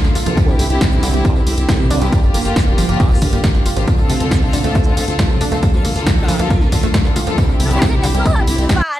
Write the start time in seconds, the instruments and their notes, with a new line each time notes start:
0.04 analog synth bass D2, synth arpeggio sound D3, snare, tambourine
0.15 analog synth bass D2, synth arpeggio sound F4, open hi-hat, tambourine
0.26 analog synth bass D2, string section D3 A#3 F4 A4, synth arpeggio sound F3, closed hi-hat, tambourine
0.37 synth arpeggio sound C3, string section D3 C4 E4 G4, kick, closed hi-hat, tambourine
0.48 analog synth bass C2, string section D3 C4 E4 G4, synth arpeggio sound D3, tambourine
0.59 analog synth bass C2, synth arpeggio sound C3, open hi-hat, tambourine
0.70 analog synth bass C2, string section D3 C4 E4 G4, closed hi-hat, tambourine
0.81 synth arpeggio sound E3, kick, snare, closed hi-hat, tambourine
0.92 analog synth bass A#1, synth arpeggio sound C3, string section D3 C4 E4 G4, tambourine
1.03 analog synth bass C2, synth arpeggio sound D3, open hi-hat, tambourine
1.14 analog synth bass C2, string section D3 C4 E4 G4, synth arpeggio sound G3, closed hi-hat, tambourine
1.25 synth arpeggio sound G3, kick, closed hi-hat, tambourine
1.36 analog synth bass C2, string section D3 C4 E4 G4, synth arpeggio sound D3, tambourine
1.46 analog synth bass C2, string section D3 C4 E4 G4, open hi-hat, tambourine
1.57 analog synth bass C2, string section D3 C4 E4 G4, closed hi-hat, tambourine
1.68 string section D3 C4 E4 G4, synth arpeggio sound E3, kick, snare, closed hi-hat, tambourine
1.79 analog synth bass C2, synth arpeggio sound C3, tambourine
1.90 analog synth bass C2, synth arpeggio sound D4, open hi-hat, tambourine
2.01 analog synth bass C2, string section D3 C4 E4 G4, synth arpeggio sound G3, closed hi-hat, tambourine
2.12 string section D3 A#3 F4 G4, kick, closed hi-hat, tambourine
2.23 analog synth bass G1, string section D3 A#3 F4 G4, tambourine
2.34 analog synth bass G1, synth arpeggio sound A#3, open hi-hat, tambourine
2.45 analog synth bass G1, string section D3 A#3 F4 G4, closed hi-hat, tambourine
2.56 synth arpeggio sound A#3, kick, snare, closed hi-hat, tambourine
2.67 analog synth bass F1, string section D3 A#3 F4 G4, synth arpeggio sound D3, tambourine
2.78 analog synth bass G1, synth arpeggio sound F3, open hi-hat, tambourine
2.89 analog synth bass G1, string section D3 A#3 F4 G4, synth arpeggio sound A#3, closed hi-hat, tambourine
3.00 synth arpeggio sound A#3, kick, closed hi-hat, tambourine
3.11 analog synth bass G1, string section D3 A#3 F4 G4, tambourine
3.22 analog synth bass G1, string section D3 A#3 F4 G4, synth arpeggio sound D3, kick, open hi-hat, tambourine
3.33 analog synth bass G1, string section D3 A#3 F4 G4, synth arpeggio sound G3, closed hi-hat, tambourine
3.44 string section D3 A#3 F4 G4, synth arpeggio sound G3, kick, snare, closed hi-hat, tambourine
3.55 analog synth bass G1, synth arpeggio sound D3, snare, tambourine
3.66 analog synth bass G1, synth arpeggio sound F4, open hi-hat, tambourine
3.77 analog synth bass A1, string section D3 A#3 F4 G4, synth arpeggio sound F3, closed hi-hat, tambourine
3.88 synth arpeggio sound C3, string section D3 C4 F4 A4, kick, closed hi-hat, tambourine
3.98 analog synth bass D2, string section D3 C4 F4 A4, synth arpeggio sound D3, tambourine
4.09 analog synth bass D2, synth arpeggio sound C3, open hi-hat, tambourine
4.20 analog synth bass D2, string section D3 C4 F4 A4, closed hi-hat, tambourine
4.31 synth arpeggio sound F3, kick, snare, closed hi-hat, tambourine
4.42 analog synth bass C2, synth arpeggio sound C3, string section D3 C4 F4 A4, tambourine
4.53 analog synth bass D2, synth arpeggio sound D3, open hi-hat, tambourine
4.64 analog synth bass D2, string section D3 C4 F4 A4, synth arpeggio sound A3, closed hi-hat, tambourine
4.75 synth arpeggio sound A3, kick, closed hi-hat, tambourine
4.86 analog synth bass D2, synth arpeggio sound D3, string section D3 C4 F4 A4, tambourine
4.97 analog synth bass D2, string section D3 C4 F4 A4, open hi-hat, tambourine
5.08 analog synth bass D2, string section D3 C4 F4 A4, closed hi-hat, tambourine
5.19 string section D3 C4 F4 A4, synth arpeggio sound F3, kick, snare, closed hi-hat, tambourine
5.30 analog synth bass D2, synth arpeggio sound C3, tambourine
5.41 analog synth bass D2, synth arpeggio sound D4, open hi-hat, tambourine
5.52 analog synth bass D2, string section D3 C4 F4 A4, synth arpeggio sound A3, closed hi-hat, tambourine
5.63 string section D3 A#3 F4 A4, kick, closed hi-hat, tambourine
5.74 analog synth bass D2, string section D3 A#3 F4 A4, tambourine
5.85 analog synth bass D2, synth arpeggio sound A#3, open hi-hat, tambourine
5.96 analog synth bass D2, string section D3 A#3 F4 A4, closed hi-hat, tambourine
6.07 synth arpeggio sound A#3, kick, snare, closed hi-hat, tambourine
6.17 analog synth bass C2, string section D3 A#3 F4 A4, synth arpeggio sound D3, tambourine
6.28 analog synth bass D2, synth arpeggio sound F3, open hi-hat, tambourine
6.39 analog synth bass D2, string section D3 A#3 F4 A4, synth arpeggio sound A#3, closed hi-hat, tambourine
6.50 synth arpeggio sound A#3, kick, closed hi-hat, tambourine
6.61 analog synth bass D2, string section D3 A#3 F4 A4, tambourine
6.72 analog synth bass D2, synth arpeggio sound D3, string section D3 A#3 F4 A4, kick, open hi-hat, tambourine
6.83 analog synth bass D2, string section D3 A#3 F4 A4, synth arpeggio sound A3, closed hi-hat, tambourine
6.94 string section D3 A#3 F4 A4, synth arpeggio sound A3, kick, snare, closed hi-hat, tambourine
7.05 analog synth bass D2, synth arpeggio sound D3, snare, tambourine
7.16 analog synth bass D2, synth arpeggio sound F4, open hi-hat, tambourine
7.27 analog synth bass D2, string section D3 A#3 F4 A4, synth arpeggio sound F3, closed hi-hat, tambourine
7.38 synth arpeggio sound C3, string section D3 C4 E4 G4, kick, closed hi-hat, tambourine
7.49 analog synth bass C2, string section D3 C4 E4 G4, synth arpeggio sound D3, tambourine
7.60 analog synth bass C2, synth arpeggio sound C3, open hi-hat, tambourine
7.70 analog synth bass C2, string section D3 C4 E4 G4, closed hi-hat, tambourine
7.82 synth arpeggio sound E3, kick, snare, closed hi-hat, tambourine
7.92 analog synth bass A#1, synth arpeggio sound C3, string section D3 C4 E4 G4, tambourine
8.04 analog synth bass C2, synth arpeggio sound D3, open hi-hat, tambourine
8.14 analog synth bass C2, string section D3 C4 E4 G4, synth arpeggio sound G3, closed hi-hat, tambourine
8.26 synth arpeggio sound G3, kick, closed hi-hat, tambourine
8.36 analog synth bass C2, string section D3 C4 E4 G4, synth arpeggio sound D3, tambourine
8.47 analog synth bass C2, string section D3 C4 E4 G4, open hi-hat, tambourine
8.58 analog synth bass C2, string section D3 C4 E4 G4, closed hi-hat, tambourine
8.69 string section D3 C4 E4 G4, synth arpeggio sound E3, kick, snare, closed hi-hat, tambourine